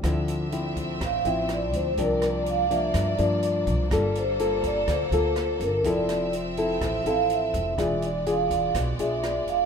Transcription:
<<
  \new Staff \with { instrumentName = "Vibraphone" } { \time 4/4 \key d \minor \tempo 4 = 124 r2 f''8 e''8 d''8 c''8 | bes'8 d''8 f''8 e''4 r4. | r8 c''4 d''8 c''4. bes'8 | d''4 r8 e''4 f''8 e''4~ |
e''8 d''8 f''4 r8 e''4 f''8 | }
  \new Staff \with { instrumentName = "Violin section" } { \time 4/4 \key d \minor << { <c' e''>1 | <bes d''>1 | <bes a'>1 | <c' e''>1 |
<gis d''>1 | } \\ { d'1~ | d'1~ | d'1 | r1 |
r1 | } >> }
  \new Staff \with { instrumentName = "Nylon-string guitar" } { \time 4/4 \key d \minor << { <f c' e'>4 <f c' e'>4 r8 <f c' e'>4. | <f bes d'>4. <f bes d'>4 <f bes d'>4. | <bes f' a'>8 r8 <bes f' a'>4. <bes f' a'>4. | <c' e' a'>4 r8 <c' e' a'>4 <c' e' a'>4. |
<d' f' gis'>8 r8 <d' f' gis'>4. <d' f' gis'>4. | } \\ { d2 a,2 | c2 g,2 | g2 d2 | f2 f2 |
e2 b,2 | } >> }
  \new Staff \with { instrumentName = "Upright bass" } { \clef bass \time 4/4 \key d \minor d,2 a,,8 a,,4 d,8 | c,2 g,8 g,4 c,8 | g,,2 d,8 d,4 g,,8 | f,,2 a,,8 a,,4 f,,8 |
e,,2 b,,8 b,,4 e,,8 | }
  \new DrumStaff \with { instrumentName = "Drums" } \drummode { \time 4/4 <hh bd ss>8 hh8 hh8 <hh bd>8 <hh bd ss>8 hh8 <hh ss>8 hh8 | <hh bd>8 <hh ss>8 hh8 hh8 <hh bd ss>8 hh8 hh8 <hh bd>8 | <hh bd ss>8 hh8 hh8 <hh bd>8 <hh bd ss>8 hh8 <hh ss>8 hh8 | <hh bd>8 <hh ss>8 hh8 hh8 <hh bd ss>8 hh8 hh8 <hh bd>8 |
<hh bd ss>8 hh8 hh8 <hh bd>8 <hh bd ss>8 hh8 <hh ss>8 hh8 | }
>>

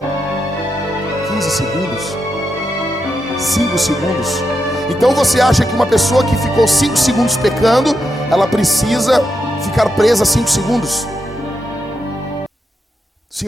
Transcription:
<<
  \new Staff \with { instrumentName = "Violin section" } { \time 3/4 \key g \minor \tempo 4 = 58 a''4 e'''8. d'''16 cis'''4 | d'''4 bes''8 a''8. fis''16 g''16 a''16 | bes''4 a''8 g''8 fis''8. a''16 | a''4 g''4. r8 | }
  \new Staff \with { instrumentName = "Viola section" } { \time 3/4 \key g \minor cis''8 b'4. a'8 e''8 | d''8 c''8 d''4 d''4 | bes'8 d''8 ees''4 d''4 | d''2~ d''8 r8 | }
  \new Staff \with { instrumentName = "Violin section" } { \time 3/4 \key g \minor <cis' cis''>8 <e' e''>8 <cis' cis''>8 <e' e''>8 <cis' cis''>8 <e' e''>8 | <c' c''>8 <d' d''>8 <c' c''>8 <d' d''>8 <c' c''>8 <d' d''>8 | <bes bes'>8 <d' g'>8 <c' c''>8 <ees' a'>8 <c' c''>8 <d' d''>8 | <bes bes'>8 <d' g'>8 <bes bes'>8 <d' g'>8 <bes bes'>8 <d' g'>8 | }
  \new Staff \with { instrumentName = "Grand piano" } { \time 3/4 \key g \minor g,16 g16 e'16 a'16 cis''16 a'16 cis''16 a'16 g16 e'16 g16 e'16 | fis,16 fis16 d'16 a'16 c''16 a'16 c''16 a'16 fis16 d'16 fis16 d'16 | g,16 d16 d'16 g'16 c,16 c16 ees'16 a'16 d,16 a,16 d'16 a'16 | g,16 d16 d'16 g'16 bes'16 g'16 bes'16 g'16 d16 d'16 d16 d'16 | }
  \new Staff \with { instrumentName = "Cello section" } { \clef bass \time 3/4 \key g \minor g,2. | fis,2. | g,4 c4 d4 | g,4 d8 bes,8 a,8 g,8 | }
  \new Staff \with { instrumentName = "Double bass section" } { \clef bass \time 3/4 \key g \minor g,,2. | fis,,2. | g,,4 c,4 d,4 | g,,2. | }
>>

